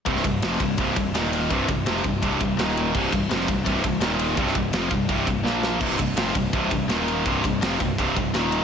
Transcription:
<<
  \new Staff \with { instrumentName = "Distorted electric guitar" } { \clef bass \time 4/4 \key c \minor \tempo 4 = 167 <c, g, c>8 <c, g,>8 <f, c f>8 <c, g,>8 <c, g, c>8 <c, g,>8 <ees, bes, ees>4 | <c, g, c>8 <c, g,>8 <f, c f>8 <c, g,>8 <c, g, c>8 <c, g,>8 <ees, bes, ees>4 | <c, g, c>8 <c, g,>8 <f, c f>8 <c, g,>8 <c, g, c>8 <c, g,>8 <ees, bes, ees>4 | <c, g, c>8 <c, g,>8 <f, c f>8 <c, g,>8 <c, g, c>8 <c, g,>8 <bes, f bes>4 |
<c, g, c>8 <c, g,>8 <f, c f>8 <c, g,>8 <c, g, c>8 <c, g,>8 <ees, bes, ees>4 | <c, g, c>8 <c, g,>8 <f, c f>8 <c, g,>8 <c, g, c>8 <c, g,>8 <ees, bes, ees>4 | }
  \new Staff \with { instrumentName = "Distorted electric guitar" } { \clef bass \time 4/4 \key c \minor <c, g, c>8 <c, g,>8 <f, c f>8 <c, g,>8 <c, g, c>8 <c, g,>8 <ees, bes, ees>4 | <c, g, c>8 <c, g,>8 <f, c f>8 <c, g,>8 <c, g, c>8 <c, g,>8 <ees, bes, ees>4 | <c, g, c>8 <c, g,>8 <f, c f>8 <c, g,>8 <c, g, c>8 <c, g,>8 <ees, bes, ees>4 | <c, g, c>8 <c, g,>8 <f, c f>8 <c, g,>8 <c, g, c>8 <c, g,>8 <bes, f bes>4 |
<c, g, c>8 <c, g,>8 <f, c f>8 <c, g,>8 <c, g, c>8 <c, g,>8 <ees, bes, ees>4 | <c, g, c>8 <c, g,>8 <f, c f>8 <c, g,>8 <c, g, c>8 <c, g,>8 <ees, bes, ees>4 | }
  \new Staff \with { instrumentName = "Picked electric bass" } { \clef bass \time 4/4 \key c \minor c,,8 c,,8 f,,8 c,,8 c,,8 c,,8 ees,,4 | c,,8 c,,8 f,,8 c,,8 c,,8 c,,8 ees,,4 | c,,8 c,,8 f,,8 c,,8 c,,8 c,,8 ees,,4 | c,,8 c,,8 f,,8 c,,8 c,,8 c,,8 bes,,4 |
c,,8 c,,8 f,,8 c,,8 c,,8 c,,8 ees,,4 | c,,8 c,,8 f,,8 c,,8 c,,8 c,,8 ees,,4 | }
  \new DrumStaff \with { instrumentName = "Drums" } \drummode { \time 4/4 <bd cymr>16 sn16 <bd cymr>8 <cymr sn>16 sn16 <bd cymr>8 <bd cymr>8 <bd cymr>8 <cymr sn>8 cymr8 | <bd cymr>8 <bd cymr>8 <cymr sn>16 sn16 <bd cymr>8 <bd cymr>8 <bd cymr>8 <cymr sn>8 cymr8 | <cymc bd>8 <bd cymr>8 <cymr sn>16 sn16 <bd cymr>8 <bd cymr>8 <bd cymr>8 <cymr sn>8 cymr8 | <bd cymr>16 sn16 <bd cymr>8 <cymr sn>8 <bd cymr>8 <bd cymr>8 <bd cymr>8 sn8 sn8 |
<cymc bd>16 sn16 <bd cymr>8 <cymr sn>16 sn16 <bd cymr>8 <bd cymr>8 <bd cymr>8 <cymr sn>8 cymr8 | <bd cymr>8 <bd cymr>8 <cymr sn>8 <bd cymr>8 <bd cymr>8 <bd cymr>8 <cymr sn>8 cymr8 | }
>>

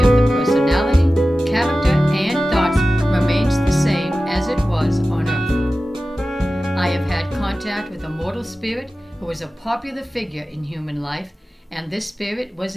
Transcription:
<<
  \new Staff \with { instrumentName = "Grand piano" } { \time 4/4 \key b \dorian \tempo 4 = 132 r1 | r4. b''2 r8 | r4 gis''16 b''16 cis'''2 r8 | r1 |
r1 | r1 | r1 | }
  \new Staff \with { instrumentName = "Tenor saxophone" } { \time 4/4 \key b \dorian b8 b8 cis'4. r4 d'8~ | d'4 d'8 e'8 fis'8 d'4 cis'8~ | cis'8 cis'8 d'4. r4 fis'8~ | fis'8 r8 d'8 cis'4 cis'4 d'8 |
cis'8 fis'8 fis'8 fis'4. r8 d'8~ | d'4 d'8 e'8 cis'8 b4 a8~ | a2. r4 | }
  \new Staff \with { instrumentName = "Nylon-string guitar" } { \time 4/4 \key b \dorian << { <cis' gis' b'>4 <cis' gis' b'>4. <cis' gis' b'>4. | <fis e'>4. <fis cis' e'>4. <fis cis' e'>4 | <fis cis' e'>4 <fis e'>4 r8 <fis cis' e'>4. | <d' a' cis''>4 r8 <a' cis''>4. <d' a' cis''>8 r8 |
<d' a' cis''>4 <d' a' cis''>4 r8 <d' a' cis''>4. | <f b e'>4 r8 <f b e'>4. <f b e'>8 r8 | <f b e'>8 r8 <f b e'>4 r8 <f b e'>4. | } \\ { a2 e2 | d2 a,2 | d2 a,2 | b2 fis2 |
b2 fis2 | g,2 d2 | g,2 d2 | } >> }
  \new Staff \with { instrumentName = "Upright bass" } { \clef bass \time 4/4 \key b \dorian a,,8 r4. e,2 | d,8 r4. a,,2 | d,8 r4. a,,2 | b,,8 r4. fis,2 |
b,,8 r4. fis,2 | g,,8 r4. d,2 | g,,8 r4. d,2 | }
  \new DrumStaff \with { instrumentName = "Drums" } \drummode { \time 4/4 <hh bd ss>8 hh8 hh8 <hh bd>8 <hh bd ss>8 hh8 hh8 <hh ss>8 | <hh bd>8 hh8 <hh ss>8 <hh bd>8 <hh bd>8 <hh ss>8 hh8 <hh bd>8 | <hh bd ss>8 hh8 hh8 <hh bd>8 <hh bd ss>8 hh8 hh8 <hh ss>8 | <hh bd>8 hh8 <hh ss>8 <hh bd>8 <hh bd>8 <hh ss>8 hh8 <hh bd>8 |
<hh bd ss>8 hh8 hh8 <hh bd>8 <hh bd ss>8 hh8 hh8 <hh ss>8 | <hh bd>8 hh8 <hh ss>8 <hh bd>8 <hh bd>8 <hh ss>8 hh8 <hh bd>8 | <hh bd ss>8 hh8 hh8 <hh bd>8 <hh bd ss>8 hh8 hh8 <hh ss>8 | }
>>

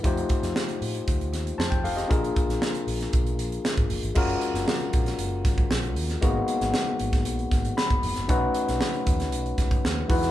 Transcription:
<<
  \new Staff \with { instrumentName = "Tine electric piano" } { \time 4/4 \key fis \major \tempo 4 = 116 << { r2. <c'' a''>16 g''16 <a' f''>16 <g' ees''>16~ | <g' ees''>16 r2. r8. | r1 | r2. b''4 |
r1 | } \\ { <a ees' f' g' c''>1 | <ais d' eis' gis' ais'>1 | <gis cis' eis' fis' ais'>1 | <gis ais b dis' fis'>1 |
<a cis' dis' fis' b'>2.~ <a cis' dis' fis' b'>8 <gis dis' e' fis' b'>8 | } >> }
  \new Staff \with { instrumentName = "Fretless electric bass" } { \clef bass \time 4/4 \key fis \major f,8 r16 f,16 r8 a,8 d,8 ees,8 f,8 f,,8 | ais,,8 r16 ais,,16 r8 ais,,8 b,,8 ais,,8 r16 gis,,16 fis,,16 gis,,16 | fis,,8 r16 fis,,16 r8 ais,,8 fis,,8 gis,,8 ais,,8 dis,8 | gis,,8 r16 gis,,16 r8 gis,,8 ais,,8 gis,,8 r16 fis,,16 eis,,16 fis,,16 |
b,,8 r16 b,,16 r8 dis,8 b,,8 cis,8 dis,8 e,8 | }
  \new DrumStaff \with { instrumentName = "Drums" } \drummode { \time 4/4 <hh bd>16 hh16 <hh bd>16 <hh sn>16 sn16 hh16 hho16 hh16 <hh bd>16 hh16 <hh sn>16 hh16 sn16 <hh bd>16 hho16 <hh sn>16 | <hh bd>16 hh16 <hh bd>16 <hh sn>16 sn16 hh16 hho16 <hh sn>16 <hh bd>16 hh16 hh16 hh16 sn16 <hh bd>16 hho16 hh16 | <cymc bd>16 hh16 hh16 <hh sn>16 sn16 hh16 <hh bd>16 <hh sn>16 hh8 <hh bd sn>16 <hh bd>16 sn16 hh16 hho16 <hh sn>16 | <hh bd>8 hh16 <hh sn>16 sn8 hh16 <hh bd sn>16 hh16 hh16 <hh bd sn>16 hh16 sn16 <hh bd>16 hho16 <hh sn>16 |
<hh bd>8 hh16 <hh sn>16 sn16 hh16 <hh bd>16 <hh sn>16 hh16 hh16 <hh bd sn>16 <hh bd>16 sn8 <hho bd>16 <hh sn>16 | }
>>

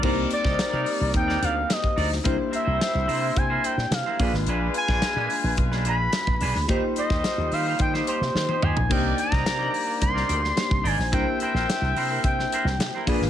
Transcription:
<<
  \new Staff \with { instrumentName = "Analog synth lead" } { \time 4/4 \key c \minor \tempo 4 = 108 r8 d''4. g''8 f''8 ees''8. r16 | r8 e''4. aes''8 g''8 f''8. r16 | r8 aes''4. r8 ces'''4. | r8 ees''4 f''8 g''8 c''4 aes''8 |
g''8 bes''4. c'''4. aes''8 | g''8 g''4. g''4. r8 | }
  \new Staff \with { instrumentName = "Clean electric guitar" } { \time 4/4 \key c \minor <ees' bes' d''>8 r16 <ees' bes' ees''>16 r16 <ees' bes' d''>16 r8. <ees' bes' d''>16 <ees' bes' d''>16 r8. <ees' bes' d''>16 r16 | <e' bes' c''>16 r16 <e' bes' c''>16 <e' bes' c''>16 r8 <e' bes' c''>16 <e' bes' c''>16 r16 <e' bes' c''>16 <e' bes' c''>16 r8 <e' bes' c''>16 <d' aes' ces''>16 r16 | <d' aes' ces''>8 r16 <d' aes' d''>16 r16 <d' aes' ces''>16 r8. <d' aes' ces''>16 <d' aes' ces''>16 r8. <d' aes' ces''>16 r16 | <ees' g' c''>16 r16 <ees' g' c''>16 <ees' g' c''>16 r8 <ees' g' c''>16 <ees' g' c''>16 r16 <ees' g' c''>16 <ees' g' c''>16 r8 <ees' g' c''>16 <ees' g' c''>16 r16 |
<ees' bes' d''>8 r16 <ees' bes' ees''>16 r16 <ees' bes' d''>16 r8. <ees' bes' d''>16 <ees' bes' d''>16 r8. <ees' bes' d''>16 r16 | <e' bes' c''>16 r16 <e' bes' c''>16 <e' bes' c''>16 r8 <e' bes' c''>16 <e' bes' c''>16 r8 <e' bes' c''>16 r8 <e' bes' c''>16 <d' aes' ces''>16 r16 | }
  \new Staff \with { instrumentName = "Horn section" } { \time 4/4 \key c \minor <g ees' bes'>2.~ <g ees' bes'>8 r8 | <g e' c''>2. r8 <aes f' ces''>8~ | <aes f' ces''>2.~ <aes f' ces''>8 r8 | <g ees' c''>2.~ <g ees' c''>8 r8 |
<bes g' d''>2.~ <bes g' d''>8 r8 | <c' bes' e''>2. r8 <d' ces'' f''>8 | }
  \new Staff \with { instrumentName = "FM electric piano" } { \time 4/4 \key c \minor <bes c' ees' g' c''>1 | <bes d' e' g' c''>2.~ <bes d' e' g' c''>8 <bes d' f' aes' ces''>8~ | <bes d' f' aes' ces''>2.~ <bes d' f' aes' ces''>8 r8 | <bes ees' f' g' c''>1 |
<bes d' ees' g' c''>2. <bes d' ees' g' c''>4 | <bes d' e' g' c''>2.~ <bes d' e' g' c''>8 <bes d' f' aes' ces''>8 | }
  \new Staff \with { instrumentName = "Slap bass" } { \clef bass \time 4/4 \key c \minor c,8 r16 c,16 r16 c16 r16 c,16 ees,8 d,8 r8 d,8 | c,16 r8 c,16 r16 c,16 c8 c8 r16 bes,16 c16 r16 bes,,16 aes,,16 | bes,,8 r16 bes,,16 r16 bes,16 r16 bes,,16 ces,8 bes,,8 r16 bes,,16 ces,16 d,16 | ees,16 r8 ees,16 r16 ees,16 ees8 ees8 r16 c16 ees16 r16 ees,16 bes,,16 |
c,8 r16 c,16 c8 r8 c,8 d,8 r16 c,16 aes,,16 bes,,16 | c,16 r8 bes,,16 r16 c,16 c8 c8 r16 c,16 c16 r16 bes,,16 aes,,16 | }
  \new DrumStaff \with { instrumentName = "Drums" } \drummode { \time 4/4 <cymc bd>8 hh16 <bd sn>16 <hh sn>8 hho8 <hh bd>16 sn16 hh8 <hh sn>16 bd16 hho16 sn16 | <hh bd>8 hh8 <hh sn>8 hho8 <hh bd>8 hh16 sn16 <hh sn>8 <hho bd>16 sn16 | hh8 hh16 <bd sn>16 <hh sn>8 hho8 <hh bd>16 sn16 hh8 <hh sn>16 bd16 hho16 sn16 | <hh bd>8 hh16 <bd sn>16 <hh sn>8 hho8 <hh bd>16 sn16 hh16 sn16 sn16 tommh16 toml16 tomfh16 |
<cymc bd>8 hh16 <bd sn>16 <hh sn>8 hho8 <hh bd>16 sn16 hh16 sn16 <hh sn>16 bd16 hho16 sn16 | <hh bd>8 hh16 sn16 <hh sn>8 hho8 <hh bd>16 sn16 hh16 sn16 <hh sn>8 <hho bd>16 sn16 | }
>>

